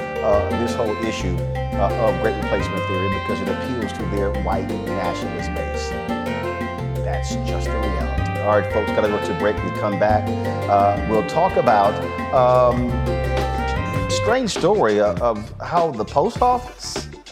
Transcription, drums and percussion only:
0.16 high conga soft
0.33 cowbell medium
0.33 high conga soft
0.33 claves medium
0.51 cowbell medium
0.51 high conga medium
0.68 cowbell medium
0.68 high conga soft
0.86 cowbell medium
0.86 high conga soft
1.03 cowbell medium
1.03 high conga medium
1.03 claves medium
1.20 cowbell medium
1.20 high conga soft
1.38 cowbell loud
1.38 high conga soft
1.55 high conga soft
1.55 claves medium
1.72 cowbell medium
1.72 high conga medium
1.90 cowbell medium
2.07 cowbell loud
2.07 high conga soft
2.07 claves medium
2.25 cowbell medium
2.25 high conga soft
2.42 cowbell medium
2.42 high conga medium
2.60 high conga soft
2.60 low conga medium
2.60 claves medium
2.77 cowbell loud
2.77 high conga soft
2.95 high conga soft
3.12 cowbell medium
3.12 high conga soft
3.12 claves medium
3.29 cowbell medium
3.29 high conga medium
3.47 cowbell medium
3.47 high conga soft
3.65 cowbell medium
3.65 high conga soft
3.82 cowbell medium
3.82 high conga medium
3.82 claves medium
4.00 cowbell medium
4.00 high bongo medium
4.00 high conga soft
4.17 cowbell loud
4.17 high bongo medium
4.17 high conga soft
4.34 low bongo medium
4.34 high conga soft
4.34 claves medium
4.52 cowbell medium
4.52 low bongo medium
4.52 high conga medium
4.70 cowbell medium
4.70 low bongo medium
4.87 cowbell loud
4.87 high conga soft
4.87 claves medium
5.05 cowbell medium
5.05 high conga soft
5.22 cowbell medium
5.22 high conga medium
5.39 high conga soft
5.39 low conga medium
5.39 claves medium
5.57 cowbell loud
5.57 high conga soft
5.74 high conga soft
5.91 cowbell medium
5.91 high conga soft
5.91 claves medium
6.08 cowbell medium
6.08 high conga medium
6.26 cowbell loud
6.26 high conga soft
6.44 cowbell medium
6.44 high conga soft
6.61 cowbell medium
6.61 high conga medium
6.61 claves medium
6.78 cowbell medium
6.78 high conga soft
6.96 cowbell loud
6.96 high conga soft
7.13 high conga soft
7.13 claves medium
7.31 cowbell medium
7.31 high conga medium
7.49 cowbell medium
7.66 cowbell loud
7.66 high conga soft
7.66 claves medium
7.83 cowbell medium
7.83 high conga soft
8.00 cowbell medium
8.00 high conga medium
8.18 high conga soft
8.18 low conga medium
8.18 claves medium
8.36 cowbell loud
8.36 high conga soft
8.53 high conga soft
8.70 cowbell medium
8.70 high conga soft
8.70 claves medium
8.88 cowbell medium
8.88 high conga medium
9.05 cowbell loud
9.05 high conga soft
9.22 cowbell medium
9.22 high conga soft
9.40 cowbell medium
9.40 high conga medium
9.40 claves medium
9.57 cowbell medium
9.57 high conga soft
9.75 cowbell loud
9.75 high conga soft
9.92 high conga soft
9.92 claves medium
10.09 cowbell medium
10.09 high conga medium
10.27 cowbell medium
10.27 high conga medium
10.44 cowbell loud
10.44 high conga soft
10.44 claves medium
10.62 cowbell medium
10.62 high conga soft
10.80 cowbell medium
10.80 high conga medium
10.97 high conga soft
10.97 low conga medium
10.97 claves medium
11.14 cowbell medium
11.14 high conga soft
11.14 low conga medium
11.32 high conga soft
11.49 cowbell medium
11.49 high conga soft
11.49 claves medium
11.66 cowbell medium
11.66 high conga medium
11.84 cowbell loud
11.84 high conga soft
12.01 cowbell medium
12.01 high conga soft
12.18 cowbell medium
12.18 high conga medium
12.18 claves medium
12.36 cowbell medium
12.36 high conga soft
12.54 cowbell loud
12.54 high conga soft
12.71 high conga soft
12.71 claves medium
12.89 cowbell medium
12.89 high conga medium
13.06 cowbell medium
13.24 cowbell loud
13.24 high conga soft
13.24 claves medium
13.41 cowbell medium
13.41 high conga soft
13.58 cowbell medium
13.58 high conga medium
13.76 high conga soft
13.76 low conga medium
13.76 claves medium
13.93 cowbell medium
13.93 high conga soft
13.93 low conga medium
14.11 high conga soft
14.28 cowbell medium
14.28 high conga soft
14.28 claves medium

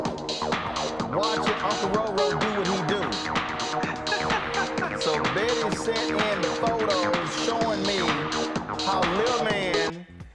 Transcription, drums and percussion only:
0.05 kick loud
0.05 closed hi-hat medium
0.18 closed hi-hat soft
0.29 open hi-hat loud
0.52 kick loud
0.52 clap loud
0.52 closed hi-hat medium
0.76 open hi-hat medium
0.89 closed hi-hat soft
1.00 kick loud
1.00 closed hi-hat medium
1.23 open hi-hat loud
1.36 closed hi-hat soft
1.47 kick loud
1.47 clap loud
1.47 closed hi-hat medium
1.60 closed hi-hat soft
1.71 open hi-hat medium
1.83 closed hi-hat soft
1.94 kick loud
1.94 closed hi-hat medium
2.07 closed hi-hat soft
2.18 open hi-hat loud
2.31 closed hi-hat soft
2.41 kick loud
2.41 clap loud
2.41 closed hi-hat medium
2.65 open hi-hat medium
2.78 closed hi-hat soft
2.89 kick loud
2.89 closed hi-hat medium
3.02 clap soft
3.12 open hi-hat loud
3.25 closed hi-hat soft
3.36 kick medium
3.36 clap loud
3.36 closed hi-hat medium
3.49 closed hi-hat soft
3.60 open hi-hat medium
3.72 closed hi-hat soft
3.83 kick loud
3.83 closed hi-hat medium
3.96 closed hi-hat soft
4.07 open hi-hat loud
4.30 kick loud
4.30 clap loud
4.30 closed hi-hat medium
4.54 open hi-hat medium
4.67 closed hi-hat medium
4.78 kick loud
4.78 closed hi-hat medium
5.01 open hi-hat loud
5.14 closed hi-hat soft
5.25 kick loud
5.25 clap loud
5.25 closed hi-hat medium
5.38 closed hi-hat soft
5.49 open hi-hat medium
5.61 closed hi-hat soft
5.72 kick loud
5.72 closed hi-hat medium
5.85 closed hi-hat soft
5.96 open hi-hat medium
6.08 closed hi-hat soft
6.19 kick loud
6.19 clap loud
6.19 closed hi-hat medium
6.32 closed hi-hat soft
6.43 open hi-hat medium
6.56 closed hi-hat medium
6.67 kick loud
6.67 closed hi-hat medium
6.79 clap soft
6.79 closed hi-hat soft
6.90 open hi-hat loud
7.03 closed hi-hat medium
7.14 kick loud
7.14 clap loud
7.14 closed hi-hat medium
7.27 closed hi-hat soft
7.37 open hi-hat medium
7.50 closed hi-hat soft
7.61 kick loud
7.61 closed hi-hat medium
7.61 crash medium
7.74 closed hi-hat soft
7.85 open hi-hat loud
8.08 kick loud
8.08 clap loud
8.08 closed hi-hat medium
8.32 open hi-hat medium
8.45 closed hi-hat medium
8.56 kick loud
8.56 closed hi-hat medium
8.79 open hi-hat loud
8.92 closed hi-hat soft
9.03 kick loud
9.03 clap loud
9.03 closed hi-hat medium
9.16 closed hi-hat soft
9.26 open hi-hat medium
9.39 closed hi-hat soft
9.50 kick loud
9.50 closed hi-hat medium
9.63 closed hi-hat soft
9.74 open hi-hat loud
9.86 closed hi-hat soft

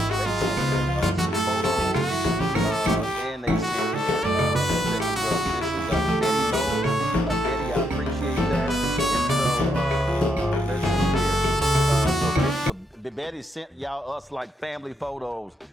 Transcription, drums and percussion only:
0.11 high bongo medium
0.11 long guiro medium
0.11 claves medium
0.27 high conga soft
0.41 high bongo medium
0.41 high conga medium
0.41 short guiro medium
0.57 high bongo soft
0.57 high conga soft
0.57 short guiro medium
0.57 claves medium
0.72 high bongo medium
0.72 high conga soft
0.72 long guiro medium
0.87 high bongo soft
0.87 high conga soft
1.02 high bongo medium
1.02 low bongo medium
1.02 high conga medium
1.02 short guiro medium
1.02 claves medium
1.18 high bongo soft
1.18 high conga medium
1.18 short guiro medium
1.33 high bongo medium
1.33 high conga soft
1.33 long guiro medium
1.49 high conga soft
1.64 high bongo medium
1.64 high conga medium
1.64 short guiro medium
1.64 claves medium
1.79 high conga soft
1.79 short guiro medium
1.94 high bongo medium
1.94 high conga soft
1.94 low conga medium
1.94 long guiro medium
1.94 claves medium
2.10 high conga soft
2.25 high bongo medium
2.25 low bongo medium
2.25 high conga medium
2.25 short guiro medium
2.40 high conga medium
2.40 short guiro medium
2.55 low bongo loud
2.55 high conga loud
2.55 long guiro medium
2.55 claves loud
2.86 low bongo loud
2.86 high conga medium
2.86 long guiro loud
2.86 claves loud
3.47 low bongo loud
3.47 high conga loud
3.47 long guiro medium
3.47 claves loud
3.78 high bongo medium
3.78 high conga soft
3.78 long guiro medium
3.94 high conga soft
4.09 high bongo medium
4.09 high conga medium
4.09 short guiro medium
4.09 claves medium
4.24 high conga soft
4.24 short guiro medium
4.39 high bongo medium
4.39 high conga soft
4.39 low conga medium
4.39 long guiro medium
4.39 claves medium
4.55 high conga soft
4.55 low conga medium
4.70 high bongo medium
4.70 low bongo medium
4.70 high conga medium
4.70 short guiro medium
4.85 high conga medium
4.85 short guiro medium
5.00 high bongo medium
5.00 high conga soft
5.00 long guiro medium
5.00 claves medium
5.16 high conga soft
5.31 high bongo medium
5.31 high conga medium
5.31 short guiro medium
5.46 high bongo soft
5.46 high conga soft
5.46 short guiro medium
5.46 claves medium
5.62 high bongo medium
5.62 high conga soft
5.62 long guiro medium
5.77 high bongo soft
5.77 high conga soft
5.92 high bongo medium
5.92 low bongo medium
5.92 high conga medium
5.92 short guiro medium
5.92 claves medium
6.07 high bongo soft
6.07 high conga medium
6.07 short guiro medium
6.23 high bongo medium
6.23 high conga soft
6.39 high conga soft
6.53 high bongo medium
6.53 high conga medium
6.53 short guiro medium
6.53 claves medium
6.69 high conga soft
6.69 short guiro medium
6.84 high bongo medium
6.84 high conga soft
6.84 low conga medium
6.84 long guiro medium
6.84 claves medium
7.00 high conga soft
7.14 high bongo medium
7.14 low bongo medium
7.14 high conga medium
7.14 short guiro medium
7.30 high conga medium
7.30 short guiro medium
7.45 high bongo medium
7.45 high conga soft
7.45 long guiro medium
7.45 claves medium
7.61 high conga soft
7.75 high bongo medium
7.75 high conga medium
7.75 short guiro medium
7.91 high bongo soft
7.91 high conga soft
7.91 short guiro medium
7.91 claves medium
8.06 high bongo medium
8.06 high conga soft
8.06 long guiro medium
8.22 high bongo soft
8.22 high conga soft
8.36 high bongo medium
8.36 low bongo medium
8.36 high conga medium
8.36 short guiro medium
8.36 claves medium
8.52 high bongo soft
8.52 high conga medium
8.52 short guiro medium
8.67 high bongo medium
8.67 high conga soft
8.67 long guiro medium
8.84 high conga soft
8.98 high bongo medium
8.98 high conga medium
8.98 short guiro medium
8.98 claves medium
9.13 high conga soft
9.13 short guiro medium
9.29 high bongo medium
9.29 high conga soft
9.29 low conga medium
9.29 long guiro medium
9.29 claves medium
9.44 high conga soft
9.44 low conga medium
9.59 high bongo medium
9.59 low bongo medium
9.59 high conga medium
9.59 short guiro medium
9.75 high conga medium
9.75 short guiro medium
9.90 high bongo medium
9.90 high conga soft
9.90 long guiro medium
9.90 claves medium
10.06 high conga soft
10.21 high bongo medium
10.21 high conga loud
10.21 short guiro medium
10.37 high bongo soft
10.37 high conga soft
10.37 short guiro medium
10.37 claves medium
10.52 high bongo medium
10.52 high conga soft
10.52 long guiro medium
10.68 high bongo soft
10.68 high conga soft
10.83 high bongo medium
10.83 low bongo medium
10.83 high conga medium
10.83 short guiro medium
10.83 claves medium
10.98 high bongo soft
10.98 high conga medium
10.98 short guiro medium
11.13 high bongo medium
11.13 high conga soft
11.13 long guiro medium
11.30 high conga soft
11.44 high bongo medium
11.44 high conga medium
11.44 short guiro medium
11.44 claves medium
11.59 high conga soft
11.59 short guiro medium
11.75 high bongo medium
11.75 high conga soft
11.75 low conga medium
11.75 claves medium
11.91 high conga soft
11.91 low conga medium
12.06 high bongo medium
12.06 low bongo medium
12.06 high conga medium
12.06 short guiro medium
12.20 high conga medium
12.20 short guiro medium
12.36 low bongo loud
12.36 low conga loud
12.36 long guiro loud
12.36 claves loud
12.66 low bongo loud
12.66 low conga loud
12.66 long guiro loud
12.66 claves loud

